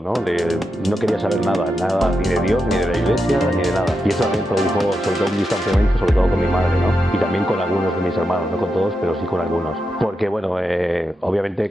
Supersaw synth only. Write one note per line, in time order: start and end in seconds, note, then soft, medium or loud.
2.01 2.33 A3 medium
2.01 2.33 C4 medium
2.01 2.33 F4 medium
2.01 2.33 G4 medium
2.01 2.33 C5 loud
2.36 2.68 A3 loud
2.36 2.68 C4 medium
2.36 2.68 F4 medium
2.36 2.68 G4 medium
2.36 2.68 D5 loud
2.71 2.85 A3 medium
2.71 2.85 C4 medium
2.71 2.85 F4 medium
2.71 2.85 G4 medium
2.71 2.85 D5 loud
3.06 3.38 D4 medium
3.06 3.38 F4 medium
3.06 3.38 D5 medium
3.41 3.85 D4 medium
3.41 3.85 F4 medium
3.41 3.85 C5 medium
3.87 4.19 A3 medium
3.87 4.19 C4 medium
3.87 4.19 F4 medium
3.87 4.19 G4 medium
3.87 4.19 C5 loud
4.22 4.54 A3 loud
4.22 4.54 C4 medium
4.22 4.54 F4 loud
4.22 4.54 G4 medium
4.22 4.54 D5 loud
4.57 4.71 A3 loud
4.57 4.71 C4 medium
4.57 4.71 F4 medium
4.57 4.71 G4 medium
4.57 4.71 D5 loud
4.92 5.24 F4 medium
4.92 5.24 G4 medium
4.92 5.24 E5 medium
5.27 5.71 F4 medium
5.27 5.71 G4 medium
5.27 5.71 D5 medium
5.73 5.86 A3 medium
5.73 5.86 C4 medium
5.73 5.86 F4 medium
5.73 5.86 G4 medium
5.73 5.86 C5 loud
6.08 10.04 A3 medium
6.08 10.04 C4 medium
6.08 10.04 F4 medium
6.08 10.04 G4 medium
6.08 10.04 C5 loud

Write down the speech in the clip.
¿no? De, no quería saber nada, nada ni de Dios, ni de la iglesia, ni de nada. Y eso también produjo, sobre todo, un distanciamiento, sobre todo con mi madre, ¿no? Y también con algunos de mis hermanos, no con todos, pero sí con algunos. Porque, bueno, eh, obviamente